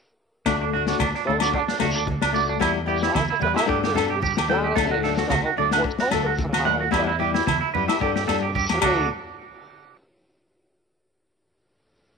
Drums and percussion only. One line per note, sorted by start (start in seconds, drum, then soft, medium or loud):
0.46 kick medium
0.46 snare medium
0.46 muted conga soft
0.46 low agogo medium
0.87 snare medium
0.99 kick medium
0.99 snare medium
0.99 muted conga soft
0.99 high conga medium
0.99 low agogo medium
1.15 snare soft
1.40 snare medium
1.40 low agogo medium
1.54 kick medium
1.54 muted conga soft
1.68 snare medium
1.80 snare medium
1.80 muted conga soft
1.80 high conga medium
1.80 low agogo medium
2.07 kick medium
2.07 high conga medium
2.22 snare medium
2.22 low agogo medium
2.61 kick medium
2.61 snare medium
2.61 muted conga soft
2.61 low agogo medium
3.03 snare medium
3.15 kick medium
3.15 snare medium
3.15 muted conga soft
3.15 high conga medium
3.15 low agogo medium
3.42 high conga medium
3.56 snare medium
3.56 low agogo medium
3.69 kick medium
3.69 muted conga soft
3.84 snare medium
3.95 snare medium
3.95 muted conga soft
3.95 low conga medium
3.95 low agogo medium
4.22 kick medium
4.22 high conga medium
4.37 snare medium
4.37 low agogo medium
4.76 kick medium
4.76 snare medium
4.76 muted conga soft
4.76 low agogo medium
5.04 snare soft
5.17 snare medium
5.30 kick medium
5.30 snare medium
5.30 muted conga soft
5.30 high conga medium
5.30 low agogo medium
5.71 snare medium
5.71 low agogo medium
5.84 kick medium
5.84 muted conga soft
5.99 snare medium
6.11 snare medium
6.11 muted conga soft
6.11 high conga medium
6.11 low agogo medium
6.39 kick medium
6.39 high conga medium
6.53 snare medium
6.53 low agogo medium
6.92 kick medium
6.92 snare medium
6.92 low agogo medium
7.35 snare medium
7.47 kick medium
7.47 snare medium
7.47 muted conga soft
7.47 high conga medium
7.47 low agogo medium
7.75 high conga medium
7.89 snare medium
7.89 low agogo medium
8.01 kick medium
8.01 muted conga soft
8.16 snare medium
8.28 snare medium
8.28 muted conga soft
8.28 low conga medium
8.28 low agogo medium
8.55 kick medium
8.55 high conga medium
8.69 snare medium
8.69 low agogo medium
8.82 kick medium
8.82 crash medium
8.82 muted conga medium
8.82 low agogo loud